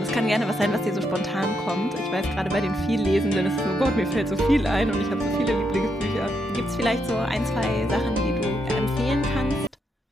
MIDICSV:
0, 0, Header, 1, 4, 480
1, 0, Start_track
1, 0, Tempo, 538117
1, 80, Time_signature, 4, 2, 24, 8
1, 8626, End_track
2, 0, Start_track
2, 0, Title_t, "Nylon-string guitar"
2, 0, Program_c, 0, 24
2, 71, Note_on_c, 0, 69, 86
2, 189, Note_off_c, 0, 69, 0
2, 433, Note_on_c, 0, 72, 57
2, 542, Note_off_c, 0, 72, 0
2, 552, Note_on_c, 0, 72, 63
2, 670, Note_off_c, 0, 72, 0
2, 917, Note_on_c, 0, 74, 69
2, 1035, Note_off_c, 0, 74, 0
2, 1035, Note_on_c, 0, 72, 72
2, 1263, Note_off_c, 0, 72, 0
2, 1274, Note_on_c, 0, 72, 61
2, 1391, Note_off_c, 0, 72, 0
2, 2238, Note_on_c, 0, 72, 68
2, 2352, Note_off_c, 0, 72, 0
2, 3191, Note_on_c, 0, 69, 66
2, 3423, Note_off_c, 0, 69, 0
2, 3435, Note_on_c, 0, 72, 72
2, 3775, Note_off_c, 0, 72, 0
2, 3916, Note_on_c, 0, 70, 86
2, 4032, Note_off_c, 0, 70, 0
2, 4274, Note_on_c, 0, 72, 58
2, 4387, Note_off_c, 0, 72, 0
2, 4398, Note_on_c, 0, 72, 66
2, 4513, Note_off_c, 0, 72, 0
2, 4760, Note_on_c, 0, 74, 69
2, 4874, Note_off_c, 0, 74, 0
2, 4880, Note_on_c, 0, 70, 73
2, 5108, Note_off_c, 0, 70, 0
2, 5120, Note_on_c, 0, 70, 66
2, 5234, Note_off_c, 0, 70, 0
2, 6082, Note_on_c, 0, 72, 76
2, 6195, Note_off_c, 0, 72, 0
2, 7040, Note_on_c, 0, 70, 66
2, 7269, Note_off_c, 0, 70, 0
2, 7278, Note_on_c, 0, 72, 75
2, 7618, Note_off_c, 0, 72, 0
2, 7758, Note_on_c, 0, 69, 85
2, 7873, Note_off_c, 0, 69, 0
2, 8115, Note_on_c, 0, 72, 59
2, 8225, Note_off_c, 0, 72, 0
2, 8236, Note_on_c, 0, 72, 65
2, 8353, Note_off_c, 0, 72, 0
2, 8597, Note_on_c, 0, 74, 73
2, 8626, Note_off_c, 0, 74, 0
2, 8626, End_track
3, 0, Start_track
3, 0, Title_t, "Steel-string acoustic guitar"
3, 0, Program_c, 1, 25
3, 0, Note_on_c, 1, 53, 58
3, 0, Note_on_c, 1, 65, 51
3, 76, Note_on_c, 1, 50, 74
3, 80, Note_on_c, 1, 69, 60
3, 310, Note_off_c, 1, 65, 0
3, 314, Note_on_c, 1, 65, 51
3, 549, Note_off_c, 1, 53, 0
3, 552, Note_on_c, 1, 53, 55
3, 1026, Note_off_c, 1, 50, 0
3, 1029, Note_on_c, 1, 50, 64
3, 1266, Note_off_c, 1, 69, 0
3, 1270, Note_on_c, 1, 69, 53
3, 1507, Note_off_c, 1, 53, 0
3, 1511, Note_on_c, 1, 53, 55
3, 1746, Note_off_c, 1, 65, 0
3, 1749, Note_on_c, 1, 65, 50
3, 1990, Note_off_c, 1, 50, 0
3, 1993, Note_on_c, 1, 50, 72
3, 2043, Note_off_c, 1, 53, 0
3, 2043, Note_off_c, 1, 65, 0
3, 2043, Note_off_c, 1, 69, 0
3, 2233, Note_on_c, 1, 62, 50
3, 2717, Note_on_c, 1, 64, 51
3, 2953, Note_off_c, 1, 50, 0
3, 2956, Note_on_c, 1, 50, 70
3, 3191, Note_off_c, 1, 62, 0
3, 3194, Note_on_c, 1, 62, 54
3, 3436, Note_on_c, 1, 53, 56
3, 3674, Note_on_c, 1, 43, 65
3, 3726, Note_off_c, 1, 53, 0
3, 3726, Note_off_c, 1, 64, 0
3, 3903, Note_off_c, 1, 43, 0
3, 3913, Note_on_c, 1, 43, 71
3, 4150, Note_off_c, 1, 62, 0
3, 4154, Note_on_c, 1, 58, 53
3, 4398, Note_on_c, 1, 55, 57
3, 4641, Note_on_c, 1, 62, 52
3, 4868, Note_off_c, 1, 43, 0
3, 4878, Note_on_c, 1, 43, 70
3, 5116, Note_off_c, 1, 58, 0
3, 5120, Note_on_c, 1, 58, 54
3, 5349, Note_off_c, 1, 55, 0
3, 5360, Note_on_c, 1, 55, 64
3, 5594, Note_off_c, 1, 62, 0
3, 5598, Note_on_c, 1, 62, 53
3, 5836, Note_off_c, 1, 43, 0
3, 5839, Note_on_c, 1, 46, 71
3, 5888, Note_off_c, 1, 55, 0
3, 5888, Note_off_c, 1, 58, 0
3, 6078, Note_off_c, 1, 50, 0
3, 6083, Note_on_c, 1, 60, 56
3, 6110, Note_off_c, 1, 62, 0
3, 6320, Note_on_c, 1, 53, 61
3, 6564, Note_on_c, 1, 62, 54
3, 6792, Note_off_c, 1, 46, 0
3, 6803, Note_on_c, 1, 46, 72
3, 7039, Note_off_c, 1, 60, 0
3, 7043, Note_on_c, 1, 60, 51
3, 7269, Note_off_c, 1, 53, 0
3, 7279, Note_on_c, 1, 53, 62
3, 7516, Note_on_c, 1, 48, 67
3, 7568, Note_off_c, 1, 53, 0
3, 7570, Note_off_c, 1, 46, 0
3, 7747, Note_off_c, 1, 48, 0
3, 7758, Note_on_c, 1, 48, 74
3, 7784, Note_off_c, 1, 62, 0
3, 7994, Note_off_c, 1, 60, 0
3, 7998, Note_on_c, 1, 62, 53
3, 8238, Note_on_c, 1, 55, 59
3, 8478, Note_on_c, 1, 64, 54
3, 8626, Note_off_c, 1, 48, 0
3, 8626, Note_off_c, 1, 55, 0
3, 8626, Note_off_c, 1, 62, 0
3, 8626, Note_off_c, 1, 64, 0
3, 8626, End_track
4, 0, Start_track
4, 0, Title_t, "Upright bass"
4, 0, Program_c, 2, 32
4, 1994, Note_on_c, 2, 38, 90
4, 2193, Note_off_c, 2, 38, 0
4, 2237, Note_on_c, 2, 38, 78
4, 2435, Note_off_c, 2, 38, 0
4, 2476, Note_on_c, 2, 40, 86
4, 2674, Note_off_c, 2, 40, 0
4, 2717, Note_on_c, 2, 40, 75
4, 3403, Note_off_c, 2, 40, 0
4, 3437, Note_on_c, 2, 38, 82
4, 3635, Note_off_c, 2, 38, 0
4, 3677, Note_on_c, 2, 31, 76
4, 3875, Note_off_c, 2, 31, 0
4, 3919, Note_on_c, 2, 31, 83
4, 4313, Note_off_c, 2, 31, 0
4, 4400, Note_on_c, 2, 38, 82
4, 4596, Note_off_c, 2, 38, 0
4, 4638, Note_on_c, 2, 34, 76
4, 4835, Note_off_c, 2, 34, 0
4, 4877, Note_on_c, 2, 33, 83
4, 5075, Note_off_c, 2, 33, 0
4, 5117, Note_on_c, 2, 31, 83
4, 5315, Note_off_c, 2, 31, 0
4, 5358, Note_on_c, 2, 31, 84
4, 5556, Note_off_c, 2, 31, 0
4, 5601, Note_on_c, 2, 33, 75
4, 5797, Note_off_c, 2, 33, 0
4, 5836, Note_on_c, 2, 34, 88
4, 6035, Note_off_c, 2, 34, 0
4, 6079, Note_on_c, 2, 34, 84
4, 6276, Note_off_c, 2, 34, 0
4, 6319, Note_on_c, 2, 36, 80
4, 6516, Note_off_c, 2, 36, 0
4, 6558, Note_on_c, 2, 36, 80
4, 7244, Note_off_c, 2, 36, 0
4, 7277, Note_on_c, 2, 34, 77
4, 7475, Note_off_c, 2, 34, 0
4, 7515, Note_on_c, 2, 36, 84
4, 7714, Note_off_c, 2, 36, 0
4, 7755, Note_on_c, 2, 36, 90
4, 8151, Note_off_c, 2, 36, 0
4, 8239, Note_on_c, 2, 31, 77
4, 8478, Note_on_c, 2, 40, 79
4, 8491, Note_off_c, 2, 31, 0
4, 8626, Note_off_c, 2, 40, 0
4, 8626, End_track
0, 0, End_of_file